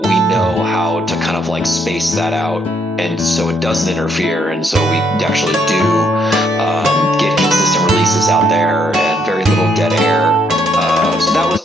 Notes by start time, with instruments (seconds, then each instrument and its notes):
0.04 nylon-string guitar A2, bouzouki A4
0.56 nylon-string guitar A3 C#4 E4
1.08 nylon-string guitar E2
1.60 nylon-string guitar A3 C#4 E4
2.12 nylon-string guitar A2
2.65 nylon-string guitar A3 C#4 E4
3.18 nylon-string guitar E2
3.70 nylon-string guitar A3 C#4 E4
4.23 nylon-string guitar A3 C#4 E4
4.75 nylon-string guitar D3, bouzouki F#3 B4, darbuka dum
5.28 nylon-string guitar A3 D4 F#4, darbuka tek
5.47 bouzouki B3 D5
5.54 bouzouki A3 C#5
5.80 nylon-string guitar A2, darbuka tek
6.07 darbuka tek
6.32 nylon-string guitar A3 D4 F#4, bouzouki B3 D5, darbuka tek
6.84 nylon-string guitar D3, bouzouki A3 C#5, darbuka tek
7.37 nylon-string guitar F#3 D4 F#4, bouzouki G#3 B4, darbuka tek
7.43 bouzouki F#3 A4
7.51 bouzouki G#3 B4
7.89 nylon-string guitar A2, bouzouki F#3 A4, darbuka dum
8.41 nylon-string guitar A3 D4 F#4, darbuka tek
8.93 bouzouki D3 F#4, nylon-string guitar A3 D4 F#4, darbuka tek
9.20 darbuka tek
9.45 nylon-string guitar A2, bouzouki E3 G#4, darbuka dum
9.90 bouzouki G#3 B4
9.97 bouzouki F#3 A4, nylon-string guitar A3 C#4 E4, darbuka tek
10.50 nylon-string guitar E2, bouzouki A3 C#5, darbuka tek
10.58 bouzouki A3 C#5
10.66 bouzouki A3 C#5
10.73 bouzouki A3 C#5, darbuka tek
10.81 bouzouki A3 C#5
10.89 bouzouki A3 C#5
10.96 bouzouki A3 C#5
11.02 nylon-string guitar A3 C#4 E4, bouzouki A3 C#5, darbuka tek
11.12 bouzouki A3 C#5
11.19 bouzouki A3 C#5
11.27 bouzouki A3 C#5
11.34 bouzouki A3 C#5
11.41 bouzouki A3 C#5
11.51 nylon-string guitar A2, bouzouki A3 C#5, darbuka tek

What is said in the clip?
we know mm-hmm. how to kind of like space that out and so it doesn't interfere. And so we actually do um, get consistent releases out there and very little dead air. Uh, so that was